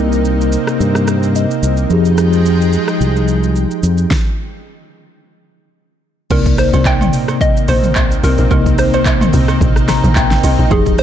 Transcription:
Already playing: C2 C3 A#3 C4 D#4 A#4
0.12 shaker
0.25 shaker
0.41 shaker
0.52 shaker
0.67 cross-stick, shaker
0.80 G2, shaker
0.95 cross-stick, shaker
1.07 cross-stick, shaker
1.23 shaker
1.35 D#5, shaker
1.51 shaker
1.63 C2, shaker
1.77 shaker
1.90 F2 F3 G#3 D#4 G4 G#4 G5, shaker
2.05 shaker
2.18 cross-stick, shaker
2.33 shaker
2.45 shaker
2.61 shaker
2.73 shaker
2.88 cross-stick, shaker
3.01 C2, shaker
3.16 shaker
3.28 shaker
3.43 shaker
3.56 shaker
3.71 shaker
3.83 F2, shaker
3.97 shaker
4.11 kick, snare
6.30 C2 C3 A#3 C4 D#4 A#4 D5, kick, crash, high agogo, shaker
6.46 kick, shaker
6.58 C5, cross-stick, open hi-hat, shaker
6.73 C2, high agogo, shaker
6.85 G5, kick, clap, low woodblock, shaker
7.01 mid tom, high agogo, shaker
7.13 open hi-hat, shaker
7.28 cross-stick, high agogo, shaker
7.41 D#5, kick, shaker
7.57 shaker
7.68 A#1 C5, open hi-hat, high agogo, shaker
7.83 mid tom, shaker
7.95 C2, kick, clap, high agogo, low woodblock, shaker
8.11 shaker
8.23 C2 A#4, open hi-hat, high agogo, shaker
8.38 A#1, shaker
8.50 C2 C3 A#3 D#4 A#4 D#5, kick, high agogo, shaker
8.66 kick, shaker
8.78 C5, cross-stick, open hi-hat, shaker
8.93 C5, high agogo, shaker
9.06 kick, clap, low woodblock, shaker
9.21 mid tom, high agogo, shaker
9.33 C2, open hi-hat, shaker
9.48 cross-stick, high agogo, shaker
9.61 A#1, kick, shaker
9.76 cross-stick, shaker
9.88 A#5, cross-stick, snare, open hi-hat, high agogo, shaker
10.04 A#1, mid tom, shaker
10.16 A#1 G5, kick, clap, high agogo, low woodblock, shaker
10.31 snare, shaker
10.44 C2 D#5, open hi-hat, high agogo, shaker
10.58 A#1, shaker
10.70 F1 F3 G#3 D#4 G4 G#4 G5, kick, high agogo, shaker
10.86 kick, shaker
10.98 C5, cross-stick, open hi-hat, shaker

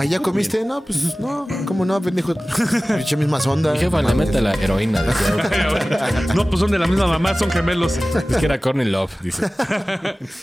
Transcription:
Already playing: A#3 D#4 G#4 C5
0.04 G#5, low conga
0.34 high conga
0.52 A#5
0.64 F5
1.09 D#5
1.20 high conga
1.46 A#3 C4 F4, high conga, low conga
1.51 C#4 C#5
1.78 low conga
2.07 high conga
2.24 high conga
2.35 D#5, low conga
2.65 high conga
2.82 F5
2.93 D#5, high tom
3.22 mid tom
3.39 C#5, mid tom
3.51 mid tom, high conga
3.80 floor tom, high conga, low conga
3.96 floor tom
4.07 F1 G#3 F4 G4 C5, kick, low conga, shaker
4.25 shaker
4.37 shaker
4.54 F1, cross-stick, high conga, shaker
4.66 low conga, shaker
4.82 shaker
4.95 G#1 F5, kick, high conga, shaker
5.11 cross-stick, shaker
5.24 D#5, shaker
5.41 shaker
5.51 C2 G#3 F4 G4 C5 F5, cross-stick, shaker
5.69 shaker
5.81 cross-stick, high conga, shaker
5.98 shaker
6.09 D#2 A#3 D#4 G4 C5, kick, cross-stick, high conga, low conga, shaker
6.27 shaker
6.39 D#2, kick, low conga, shaker
6.56 shaker
6.68 shaker
6.85 C2, kick, cross-stick, high conga, shaker
6.97 kick, low conga, shaker
7.13 shaker
7.26 D#2 F5, high conga, shaker
7.42 cross-stick, shaker
7.50 F5
7.54 D#5, kick, shaker
7.72 shaker
7.82 D#2 A#3 D#4 G4 C5, kick, cross-stick, shaker
8.00 C5, shaker
8.11 high conga, shaker
8.29 C2, shaker
8.40 G#1 A#3 D#4 G#4 B4, high conga, low conga, shaker
8.49 C5

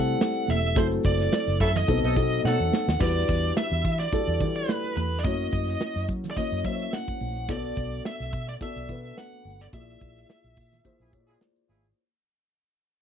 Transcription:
Already playing: C3 G3 A3 C4 E4 A4 F#5
0.07 closed hi-hat
0.21 snare, high conga
0.36 closed hi-hat
0.48 E1 E5, open hi-hat, high conga
0.63 closed hi-hat
0.75 F#1 F#3 A3 C4 E4 A4 C5, kick, closed hi-hat, muted conga
0.91 closed hi-hat
1.04 F#1 D5, kick, closed hi-hat
1.20 snare, closed hi-hat
1.32 snare, high conga
1.47 F#1, snare, closed hi-hat
1.60 F#2 F#3 E4 A4 E5, kick, open hi-hat
1.75 D#5, snare, closed hi-hat, low conga
1.87 B1 F#3 B3 C4 D#4 A4, kick, closed hi-hat, muted conga
2.03 B1 F#3 D#4 A4, closed hi-hat
2.16 B2 F#3 B3 C4 D#4 A4, kick, closed hi-hat, muted conga
2.32 closed hi-hat
2.44 B2 F#3 D#4 A4 F#5, snare, high conga
2.60 E2
2.73 snare, high conga
2.88 D#2, snare
2.99 E2 G3 D4 E4 F#4 B4 D5, kick, crash, muted conga
3.16 closed hi-hat
3.28 E2, kick, closed hi-hat
3.44 closed hi-hat
3.57 E5, snare, high conga
3.71 E2, closed hi-hat
3.84 E3, kick, closed hi-hat
3.99 D5, snare, closed hi-hat
4.12 G3 D4 E4 F#4 A4, kick, closed hi-hat, muted conga
4.28 E2, closed hi-hat
4.40 E3 G3 D4 E4 F#4 D5, kick, closed hi-hat, muted conga, low conga
4.55 B4, closed hi-hat
4.69 snare, high conga
4.84 closed hi-hat, high conga
4.96 E2 B4, open hi-hat, high conga
5.12 closed hi-hat
5.19 D5
5.24 F#2 A3 C#4 E4 F#4 C#5 D#5, kick, closed hi-hat, muted conga
5.31 A#3
5.40 closed hi-hat
5.52 F#2, kick, closed hi-hat
5.68 snare, closed hi-hat
5.81 snare, high conga
5.96 F#2, snare, closed hi-hat
6.08 F#3, kick, closed hi-hat
6.24 snare, closed hi-hat, low conga
6.31 D5
6.36 A#3 C#4 E4 F#4 D#5, kick, closed hi-hat, muted conga, low conga
6.52 F#2, closed hi-hat
6.64 F#3 A#3 C#4 E4 F#4 C5 E5, kick, closed hi-hat
6.72 C#5
6.79 closed hi-hat
6.93 F#5, snare, high conga
7.08 kick, closed hi-hat, high conga
7.20 A#1, open hi-hat, high conga
7.36 closed hi-hat
7.49 B1 B3 D4 F#4 A4 C#5 D5, kick, closed hi-hat, muted conga
7.56 D5
7.64 closed hi-hat
7.76 B1, kick, closed hi-hat
7.92 closed hi-hat
8.05 E5, snare, high conga
8.20 B1, snare, closed hi-hat
8.33 B2, kick, closed hi-hat
8.48 D5, snare, closed hi-hat
8.61 B3 D4 F#4 A4 D5 E5, kick, closed hi-hat, muted conga
8.76 B1, closed hi-hat
8.89 B2 B3 D4 F#4 A4 B4, kick, closed hi-hat, muted conga, low conga
9.04 closed hi-hat
9.17 F#5, snare, high conga
9.33 closed hi-hat, high conga
9.44 G1, open hi-hat, high conga
9.60 D5, closed hi-hat
9.72 A#1 A#3 E4 F4 G#4 D5 E5, kick, closed hi-hat, muted conga
9.88 closed hi-hat
10.00 A#1, kick, closed hi-hat
10.16 snare, closed hi-hat
10.29 snare, high conga
10.44 A#1, closed hi-hat
10.57 A#2, kick, open hi-hat
10.72 snare, closed hi-hat, low conga
10.84 A#3 E4 F4 G#4 C5, kick, closed hi-hat, muted conga, low conga
11.00 A#1 F3 E4 G#4, closed hi-hat
11.12 A#2 A#3 E4 F4 G#4 C#5, kick, closed hi-hat
11.20 D5
11.27 F3 E4 G#4, closed hi-hat
11.41 snare, high conga
11.56 closed hi-hat, high conga
11.68 G#1 F3 E4 G#4, open hi-hat, high conga
11.84 closed hi-hat

